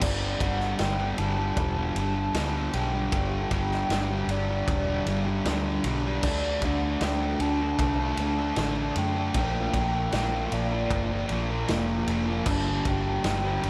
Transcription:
0.01 fingered electric bass G1, distorted electric guitar G2 D3 G3, soft synth lead D5, kick, crash
0.40 fingered electric bass G1, distorted electric guitar G2 D3 G3, soft synth lead F#5, kick, ride
0.60 snare
0.79 fingered electric bass G1, distorted electric guitar G2 D3 G3, soft synth lead G5, snare, ride
0.99 distorted electric guitar D3 G3
1.18 fingered electric bass G1, distorted electric guitar G2 D3 G3, soft synth lead A5, ride
1.37 distorted electric guitar D3 G3
1.57 fingered electric bass E1, soft synth lead A5, kick, ride
1.77 distorted electric guitar D3 G3
1.95 fingered electric bass G1, distorted electric guitar G2 D3 G3, ride
2.15 distorted electric guitar D3 G3
2.34 fingered electric bass D2, distorted electric guitar G2 D3 G3, snare, ride
2.73 fingered electric bass B1, distorted electric guitar G2 D3 G3, soft synth lead G5, ride
2.93 distorted electric guitar D3 G3
3.12 fingered electric bass G1, distorted electric guitar G2 D3 G3, soft synth lead G5, kick, ride
3.51 fingered electric bass G1, distorted electric guitar G2 D3 G3, kick, ride
3.72 snare
3.90 fingered electric bass G1, distorted electric guitar G2 D3 G3, snare, ride
4.10 distorted electric guitar D3 G3
4.27 fingered electric bass G1, distorted electric guitar G2 D3 G3, soft synth lead D5, ride
4.48 distorted electric guitar D3 G3
4.68 fingered electric bass E1, kick, ride
4.87 distorted electric guitar D3 G3
5.06 fingered electric bass G1, distorted electric guitar G2 D3 G3, ride
5.26 distorted electric guitar D3 G3
5.45 fingered electric bass D2, distorted electric guitar G2 D3 G3, snare, ride
5.84 fingered electric bass B1, distorted electric guitar G2 D3 G3, ride
6.05 distorted electric guitar D3 G3
6.23 fingered electric bass D2, distorted electric guitar D3 A3 D4, soft synth lead D5, kick, crash
6.62 fingered electric bass D2, distorted electric guitar D3 A3 D4, soft synth lead F#5, kick, ride
7.01 fingered electric bass D2, distorted electric guitar D3 A3 D4, soft synth lead G5, snare, ride
7.21 distorted electric guitar A3 D4
7.39 fingered electric bass D2, distorted electric guitar D3 A3 D4, soft synth lead A5, ride
7.61 distorted electric guitar A3 D4
7.78 fingered electric bass C2, soft synth lead A5, kick, ride
7.99 distorted electric guitar A3 D4
8.17 fingered electric bass D2, distorted electric guitar D3 A3 D4, ride
8.38 distorted electric guitar A3 D4
8.56 fingered electric bass A1, distorted electric guitar D3 A3 D4, soft synth lead A5, snare, ride
8.96 fingered electric bass F#2, distorted electric guitar D3 A3 D4, soft synth lead G5, ride
9.15 distorted electric guitar A3 D4
9.34 fingered electric bass A#1, distorted electric guitar A#2 F3 A#3, soft synth lead G5, kick, ride
9.73 fingered electric bass A#1, distorted electric guitar A#2 F3 A#3, kick, ride
10.12 fingered electric bass A#1, distorted electric guitar A#2 F3 A#3, snare, ride
10.33 distorted electric guitar F3 A#3
10.52 fingered electric bass A#1, distorted electric guitar A#2 F3 A#3, soft synth lead D5, ride
10.72 distorted electric guitar F3 A#3
10.90 fingered electric bass G1, kick, ride
11.11 distorted electric guitar F3 A#3
11.29 fingered electric bass A#1, distorted electric guitar A#2 F3 A#3, ride
11.50 distorted electric guitar F3 A#3
11.68 fingered electric bass F1, distorted electric guitar A#2 F3 A#3, snare, ride
12.07 fingered electric bass F1, distorted electric guitar A#2 F3 A#3, ride
12.27 distorted electric guitar F3 A#3
12.46 fingered electric bass G1, distorted electric guitar G2 D3 G3, soft synth lead A5, kick, crash
12.85 fingered electric bass G1, distorted electric guitar G2 D3 G3, soft synth lead G5, kick, ride
13.24 fingered electric bass G1, distorted electric guitar G2 D3 G3, snare, ride
13.43 distorted electric guitar D3 G3
13.63 fingered electric bass G1, distorted electric guitar G2 D3 G3, soft synth lead A5, ride

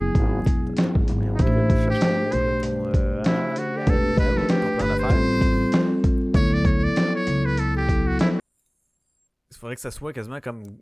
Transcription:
Already playing: upright bass F#1, vibraphone F#3 B3 E4 G#4, muted trumpet G#4
0.15 upright bass G#1, kick, closed hi-hat
0.46 upright bass E1, kick, closed hi-hat
0.77 snare, closed hi-hat
0.95 upright bass G#1, kick
1.08 upright bass G#1, closed hi-hat
1.35 vibraphone A3, muted trumpet D#4
1.39 upright bass A1, vibraphone D4 G4 C5, muted trumpet E4, kick, closed hi-hat
1.70 kick, closed hi-hat
1.90 muted trumpet G4
2.01 snare, closed hi-hat
2.32 upright bass B1, muted trumpet C5, closed hi-hat
2.63 closed hi-hat
2.94 kick, closed hi-hat
3.24 muted trumpet E4, snare, closed hi-hat
3.56 muted trumpet F#4, closed hi-hat
3.77 muted trumpet G4
3.86 upright bass E1, vibraphone A3 D4 G4 B4, muted trumpet A4, kick, closed hi-hat
4.17 muted trumpet B4, kick, closed hi-hat
4.37 muted trumpet A4, snare
4.49 muted trumpet G4, snare, closed hi-hat
4.79 upright bass G1, muted trumpet B4, closed hi-hat
4.99 muted trumpet C5
5.09 upright bass A1, vibraphone G3 C4 F4 A4, kick, closed hi-hat
5.41 kick, closed hi-hat
5.72 snare, closed hi-hat
6.04 kick, closed hi-hat
6.33 upright bass D2, vibraphone F#3 B3 E4 A4, muted trumpet C#5, kick, closed hi-hat
6.54 muted trumpet D5
6.65 muted trumpet C#5, kick, closed hi-hat
6.84 muted trumpet D5
6.96 snare, closed hi-hat
7.15 muted trumpet C#5
7.27 upright bass C#2, closed hi-hat
7.46 muted trumpet B4
7.57 muted trumpet A4, closed hi-hat
7.77 muted trumpet G4
7.88 vibraphone F#3 B3 E4 A4, kick, closed hi-hat
8.07 muted trumpet F#4
8.19 muted trumpet E4, snare, closed hi-hat

